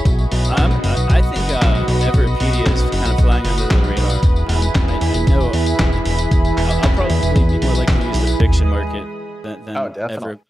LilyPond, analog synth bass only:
\new Staff \with { instrumentName = "Analog synth bass" } { \clef bass \time 4/4 \key gis \minor \tempo 4 = 115 b,,8 b,,8 b,,8 fis,,16 b,,16 b,,8 fis,,8 b,,8 b,,8 | b,,8 b,,8 b,,8 fis,,16 b,,16 b,,8 fis,,8 b,,8 b,,8 | e,,8 e,,8 e,,8 e,16 e,,16 e,,8 e,8 e,,8 e,,8 | e,,8 e,,8 e,,8 e,16 e,,16 e,8 b,,8 e,,16 r16 b,,8 |
gis,,8 r2. r8 | }